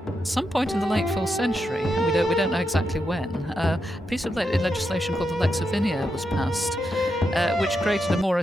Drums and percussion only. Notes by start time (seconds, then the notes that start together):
0.07 frame drum, tombak dum
0.66 tombak tek, frame drum
0.96 frame drum, tombak dum
1.55 tombak tek, frame drum
1.85 frame drum, tombak dum
2.45 tombak tek, frame drum
2.74 frame drum, tombak dum
3.34 tombak tek, frame drum
3.64 frame drum, tombak dum
4.24 tombak tek, frame drum
4.53 frame drum, tombak dum
5.13 tombak tek, frame drum
5.43 frame drum, tombak dum
5.73 tombak ka
6.02 tombak tek, frame drum
6.32 frame drum, tombak dum
6.48 tombak ka
6.63 tombak tek
6.77 tombak ka
6.92 tombak tek, frame drum
7.07 tombak ka
7.22 frame drum, tombak dum
7.81 tombak tek, frame drum
8.10 frame drum, tombak dum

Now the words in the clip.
some point in the late fourth century, we don't we don't know exactly when, uh, a piece of legislation called the Lex Ovinia was passed, uh, which created a more